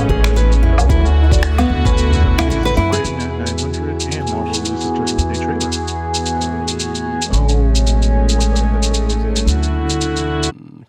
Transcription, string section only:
0, 0, Header, 1, 2, 480
1, 0, Start_track
1, 0, Tempo, 535714
1, 801, Time_signature, 4, 2, 24, 8
1, 9426, End_track
2, 0, Start_track
2, 0, Title_t, "String section"
2, 0, Program_c, 0, 48
2, 0, Note_on_c, 0, 56, 86
2, 0, Note_on_c, 0, 57, 77
2, 0, Note_on_c, 0, 61, 99
2, 780, Note_off_c, 0, 56, 0
2, 780, Note_off_c, 0, 57, 0
2, 780, Note_off_c, 0, 61, 0
2, 799, Note_on_c, 0, 57, 75
2, 799, Note_on_c, 0, 64, 81
2, 800, Note_on_c, 0, 50, 86
2, 801, Note_on_c, 0, 66, 92
2, 2701, Note_off_c, 0, 50, 0
2, 2701, Note_off_c, 0, 57, 0
2, 2701, Note_off_c, 0, 64, 0
2, 2702, Note_off_c, 0, 66, 0
2, 2716, Note_on_c, 0, 66, 61
2, 2718, Note_on_c, 0, 52, 66
2, 2718, Note_on_c, 0, 59, 61
2, 2718, Note_on_c, 0, 68, 78
2, 6523, Note_off_c, 0, 66, 0
2, 6524, Note_off_c, 0, 52, 0
2, 6524, Note_off_c, 0, 59, 0
2, 6524, Note_off_c, 0, 68, 0
2, 6558, Note_on_c, 0, 56, 67
2, 6559, Note_on_c, 0, 57, 68
2, 6559, Note_on_c, 0, 61, 79
2, 8461, Note_off_c, 0, 56, 0
2, 8461, Note_off_c, 0, 61, 0
2, 8479, Note_on_c, 0, 50, 71
2, 8479, Note_on_c, 0, 66, 75
2, 8480, Note_on_c, 0, 64, 66
2, 9426, Note_off_c, 0, 50, 0
2, 9426, Note_off_c, 0, 57, 0
2, 9426, Note_off_c, 0, 64, 0
2, 9426, Note_off_c, 0, 66, 0
2, 9426, End_track
0, 0, End_of_file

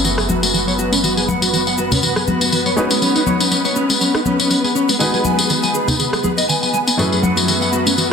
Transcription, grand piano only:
0, 0, Header, 1, 2, 480
1, 0, Start_track
1, 0, Tempo, 495868
1, 1001, Time_signature, 4, 2, 24, 8
1, 7863, End_track
2, 0, Start_track
2, 0, Title_t, "Grand piano"
2, 0, Program_c, 0, 0
2, 0, Note_on_c, 0, 42, 69
2, 0, Note_on_c, 0, 57, 62
2, 0, Note_on_c, 0, 61, 63
2, 0, Note_on_c, 0, 64, 60
2, 0, Note_on_c, 0, 68, 62
2, 0, Note_on_c, 0, 71, 74
2, 2651, Note_off_c, 0, 42, 0
2, 2653, Note_off_c, 0, 57, 0
2, 2655, Note_off_c, 0, 61, 0
2, 2658, Note_off_c, 0, 64, 0
2, 2659, Note_off_c, 0, 68, 0
2, 2661, Note_off_c, 0, 71, 0
2, 2671, Note_on_c, 0, 56, 70
2, 2676, Note_on_c, 0, 61, 60
2, 2681, Note_on_c, 0, 63, 63
2, 2686, Note_on_c, 0, 66, 62
2, 2691, Note_on_c, 0, 71, 73
2, 4810, Note_off_c, 0, 56, 0
2, 4813, Note_off_c, 0, 61, 0
2, 4815, Note_off_c, 0, 63, 0
2, 4817, Note_off_c, 0, 66, 0
2, 4820, Note_off_c, 0, 71, 0
2, 4831, Note_on_c, 0, 56, 70
2, 4834, Note_on_c, 0, 59, 62
2, 4840, Note_on_c, 0, 63, 64
2, 4845, Note_on_c, 0, 66, 64
2, 4849, Note_on_c, 0, 71, 75
2, 6730, Note_off_c, 0, 56, 0
2, 6731, Note_off_c, 0, 59, 0
2, 6734, Note_off_c, 0, 63, 0
2, 6737, Note_off_c, 0, 66, 0
2, 6739, Note_off_c, 0, 71, 0
2, 6751, Note_on_c, 0, 42, 70
2, 6755, Note_on_c, 0, 57, 62
2, 6759, Note_on_c, 0, 61, 62
2, 6763, Note_on_c, 0, 64, 63
2, 6766, Note_on_c, 0, 68, 61
2, 6770, Note_on_c, 0, 71, 76
2, 7863, Note_off_c, 0, 42, 0
2, 7863, Note_off_c, 0, 57, 0
2, 7863, Note_off_c, 0, 61, 0
2, 7863, Note_off_c, 0, 64, 0
2, 7863, Note_off_c, 0, 68, 0
2, 7863, Note_off_c, 0, 71, 0
2, 7863, End_track
0, 0, End_of_file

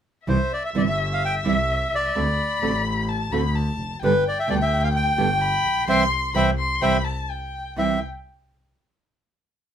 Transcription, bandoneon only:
0, 0, Header, 1, 2, 480
1, 0, Start_track
1, 0, Key_signature, 0, "major"
1, 0, Tempo, 468384
1, 280, Time_signature, 4, 2, 24, 8
1, 9984, End_track
2, 0, Start_track
2, 0, Title_t, "Bandoneon"
2, 0, Program_c, 0, 23
2, 293, Note_on_c, 0, 72, 64
2, 535, Note_off_c, 0, 72, 0
2, 546, Note_on_c, 0, 74, 58
2, 647, Note_off_c, 0, 74, 0
2, 667, Note_on_c, 0, 76, 60
2, 716, Note_off_c, 0, 76, 0
2, 792, Note_on_c, 0, 74, 61
2, 840, Note_off_c, 0, 74, 0
2, 912, Note_on_c, 0, 76, 67
2, 1014, Note_off_c, 0, 76, 0
2, 1158, Note_on_c, 0, 77, 70
2, 1265, Note_off_c, 0, 77, 0
2, 1284, Note_on_c, 0, 79, 80
2, 1383, Note_off_c, 0, 79, 0
2, 1521, Note_on_c, 0, 76, 71
2, 1996, Note_on_c, 0, 74, 63
2, 1997, Note_off_c, 0, 76, 0
2, 2894, Note_off_c, 0, 74, 0
2, 4139, Note_on_c, 0, 71, 72
2, 4349, Note_off_c, 0, 71, 0
2, 4387, Note_on_c, 0, 74, 74
2, 4493, Note_off_c, 0, 74, 0
2, 4504, Note_on_c, 0, 76, 66
2, 4601, Note_off_c, 0, 76, 0
2, 4611, Note_on_c, 0, 74, 71
2, 4661, Note_off_c, 0, 74, 0
2, 4732, Note_on_c, 0, 76, 70
2, 4945, Note_off_c, 0, 76, 0
2, 4955, Note_on_c, 0, 77, 77
2, 5007, Note_off_c, 0, 77, 0
2, 5082, Note_on_c, 0, 79, 85
2, 5991, Note_off_c, 0, 79, 0
2, 6037, Note_on_c, 0, 72, 70
2, 6037, Note_on_c, 0, 76, 73
2, 6037, Note_on_c, 0, 79, 72
2, 6185, Note_off_c, 0, 72, 0
2, 6186, Note_off_c, 0, 76, 0
2, 6186, Note_off_c, 0, 79, 0
2, 6516, Note_on_c, 0, 72, 72
2, 6519, Note_on_c, 0, 79, 66
2, 6520, Note_on_c, 0, 76, 70
2, 6666, Note_off_c, 0, 72, 0
2, 6667, Note_off_c, 0, 79, 0
2, 6668, Note_off_c, 0, 76, 0
2, 6989, Note_on_c, 0, 72, 70
2, 6990, Note_on_c, 0, 79, 73
2, 6995, Note_on_c, 0, 76, 69
2, 7144, Note_off_c, 0, 72, 0
2, 7145, Note_off_c, 0, 79, 0
2, 7148, Note_off_c, 0, 76, 0
2, 7976, Note_on_c, 0, 76, 65
2, 8196, Note_off_c, 0, 76, 0
2, 9984, End_track
0, 0, End_of_file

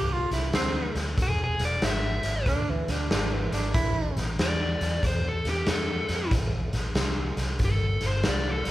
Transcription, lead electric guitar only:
0, 0, Header, 1, 2, 480
1, 0, Start_track
1, 0, Key_signature, 0, "minor"
1, 0, Tempo, 643087
1, 878, Time_signature, 4, 2, 24, 8
1, 6497, End_track
2, 0, Start_track
2, 0, Title_t, "Lead electric guitar"
2, 0, Program_c, 0, 29
2, 912, Note_on_c, 0, 68, 90
2, 1051, Note_off_c, 0, 68, 0
2, 1073, Note_on_c, 0, 68, 83
2, 1211, Note_off_c, 0, 68, 0
2, 1232, Note_on_c, 0, 74, 75
2, 1371, Note_off_c, 0, 74, 0
2, 1388, Note_on_c, 0, 76, 90
2, 1839, Note_off_c, 0, 76, 0
2, 3295, Note_on_c, 0, 74, 88
2, 3752, Note_off_c, 0, 74, 0
2, 3781, Note_on_c, 0, 72, 85
2, 3924, Note_off_c, 0, 72, 0
2, 3944, Note_on_c, 0, 69, 71
2, 4086, Note_off_c, 0, 69, 0
2, 4101, Note_on_c, 0, 67, 82
2, 4244, Note_off_c, 0, 67, 0
2, 4257, Note_on_c, 0, 69, 84
2, 4713, Note_off_c, 0, 69, 0
2, 5708, Note_on_c, 0, 69, 89
2, 6003, Note_off_c, 0, 69, 0
2, 6025, Note_on_c, 0, 72, 79
2, 6167, Note_off_c, 0, 72, 0
2, 6187, Note_on_c, 0, 74, 75
2, 6328, Note_off_c, 0, 74, 0
2, 6355, Note_on_c, 0, 69, 85
2, 6497, Note_off_c, 0, 69, 0
2, 6497, End_track
0, 0, End_of_file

